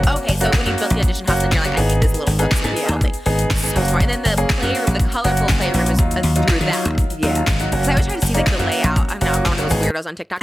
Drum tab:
HH |-xox-xox-xox-xox|-xox-xox-xox-xox|-xox-xox-xox-xox|-xox-xox-xox-xox|
SH |xxxxxxxxxxxxxxxx|xxxxxxxxxxxxxxxx|xxxxxxxxxxxxxxxx|xxxxxxxxxxxxxxxx|
CP |----x-------x---|----x-------x---|----x-------x---|----x-------x---|
SD |----o-------o---|----o-------o---|----o-------o---|----o-------o---|
BD |o---o---o---o---|o---o---o---o---|o---o---o---o---|o---o---o---o---|

HH |-xox-xox-xox-xox|
SH |xxxxxxxxxxxxxxxx|
CP |----x-------x---|
SD |----o-------o---|
BD |o---o---o---o---|